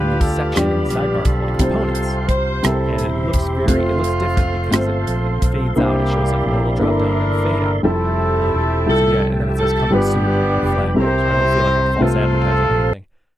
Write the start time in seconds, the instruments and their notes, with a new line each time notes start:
Already playing: fingered electric bass D2, upright piano D3 G3 D4 F4 B4, horn section F4 G4 B4, tonewheel organ G4 D5 F5 B5
0.21 horn section A4, kick, closed hi-hat
0.56 fingered electric bass E2, upright piano G3 D4 F4 D5, horn section B3 G4, cross-stick, closed hi-hat
0.90 fingered electric bass A#1, cross-stick, closed hi-hat
1.25 fingered electric bass B1, horn section C4 F4 A4, kick, closed hi-hat
1.59 fingered electric bass C2, upright piano C3 G3 C4 E4 C5, tonewheel organ C5 C6, kick, closed hi-hat
1.67 upright piano F4
1.95 closed hi-hat
2.29 horn section C5, kick, closed hi-hat
2.63 fingered electric bass C2, upright piano C3 G3 C4 E4 A#4, horn section C4 E4 A4, tonewheel organ C5 E5, cross-stick, closed hi-hat
2.71 upright piano C5
2.98 fingered electric bass D#1, closed hi-hat
3.33 fingered electric bass E1, horn section G4, kick, closed hi-hat
3.66 fingered electric bass F1, upright piano A3 C4 F4 C5, horn section A3 C4 F4, tonewheel organ A4 F5 C6, kick, closed hi-hat
4.04 closed hi-hat
4.37 kick, closed hi-hat
4.71 fingered electric bass G1, upright piano A3 C4 F4 C5, horn section C4 F4 A4, cross-stick, closed hi-hat
5.07 fingered electric bass A#1, closed hi-hat
5.42 fingered electric bass B1, horn section A4, kick, closed hi-hat
5.75 fingered electric bass C2, upright piano C3 A#3 D4 E4 C5, horn section A#3 E4 G4, tonewheel organ A#4 D5 E5 C6
6.46 fingered electric bass A#1, horn section G4
6.79 fingered electric bass G1, upright piano A#3 D4 E4 A4, horn section D4 E4 A#4
6.88 upright piano A#4
7.83 fingered electric bass F1, upright piano F3 G3 E4 A4, horn section C4 E4 A4, tonewheel organ G4 E5 G5 A5
8.54 fingered electric bass E1, horn section A4
8.86 fingered electric bass C2, upright piano G3 E4 F4 G4, horn section A4
9.59 horn section A4
9.91 fingered electric bass G1, upright piano G2 G3 D4 F4 B4, horn section B3 D4 G4, tonewheel organ D5 B5
10.63 fingered electric bass F1, horn section G4
10.95 fingered electric bass C2, upright piano C3 G3 C4 E4 A4, horn section E4 G4, tonewheel organ C5 E5 A#5
10.99 horn section C5
11.04 upright piano A#4
11.99 fingered electric bass C2, upright piano C3 A3 C4 F4 B4, horn section C4 F4 A4, tonewheel organ A4 F5 C6
12.07 upright piano C5
12.69 fingered electric bass A#1